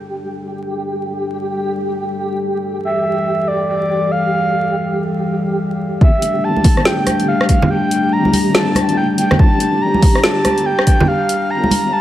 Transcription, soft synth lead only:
2.85 3.49 E5 loud
3.48 3.68 D5 medium
3.69 4.13 D5 loud
4.11 4.96 F5 loud
6.02 6.46 E5 loud
6.44 6.87 A5 loud
6.86 7.28 G5 loud
7.28 7.48 F5 loud
7.49 7.69 F5 medium
7.70 8.14 G5 loud
8.12 8.56 A#5 loud
8.55 8.97 A5 loud
8.97 9.07 G5 loud
9.18 9.41 G5 loud
9.39 9.83 A5 loud
9.82 10.23 A#5 loud
10.23 10.67 A5 loud
10.66 10.86 G5 loud
10.87 11.09 G5 loud
11.08 11.52 F5 loud
11.50 11.94 A#5 loud
11.92 12.01 A5 loud

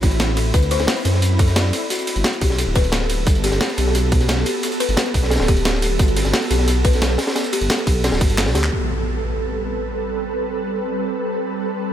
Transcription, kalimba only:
0.37 0.52 A4 medium
0.54 0.69 B4 medium
0.71 0.86 C5 loud
1.39 1.55 A4 loud
1.56 1.72 D5 medium
1.73 1.90 A4 medium
1.90 2.00 F#4 medium
2.41 2.57 G4 medium
2.59 2.74 A4 medium
2.76 2.91 B4 loud
3.44 3.59 G4 loud
3.61 3.70 A4 medium
3.78 3.94 G4 medium
3.95 4.04 F#4 medium
4.46 4.61 G4 medium
4.63 4.78 A4 medium
4.80 4.96 B4 loud
5.48 5.64 G4 loud
5.65 5.75 A4 medium
5.82 5.99 G4 medium
6.00 6.09 F#4 medium
6.51 6.66 G4 medium
6.68 6.83 A4 medium
6.85 7.00 B4 loud
7.53 7.68 G4 loud
7.70 7.79 A4 medium
7.87 8.03 G4 medium
8.04 8.13 F#4 medium
8.55 8.70 G4 medium

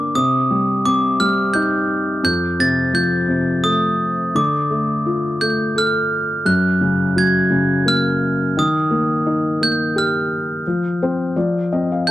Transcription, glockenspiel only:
0.15 0.87 D#6 medium
0.85 1.17 D6 medium
1.20 1.52 F6 medium
1.54 2.23 G6 medium
2.25 2.60 G6 medium
2.60 2.96 A6 medium
2.95 3.67 G6 medium
3.64 4.37 D#6 medium
4.36 5.44 D6 medium
5.41 5.77 G6 medium
5.78 6.50 F6 medium
6.46 7.19 F#6 medium
7.18 7.90 G#6 medium
7.88 8.59 F6 medium
8.59 9.65 D#6 medium
9.63 9.98 G6 medium
9.98 12.04 F6 medium
12.07 12.11 G6 medium

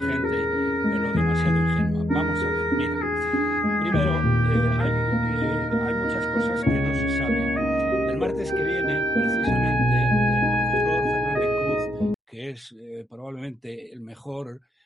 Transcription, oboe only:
0.00 0.26 B4 soft
0.24 1.16 A#4 soft
1.17 1.82 G#4 soft
2.10 2.91 A#4 soft
2.94 3.03 A#4 soft
3.01 3.93 G#4 soft
3.92 4.82 G4 soft
4.80 5.69 A#4 soft
5.69 6.62 A#4 soft
6.63 7.57 C#5 medium
7.56 8.23 D#5 medium
8.48 9.45 G5 medium
9.44 11.34 G#5 medium
11.35 11.83 D#5 soft

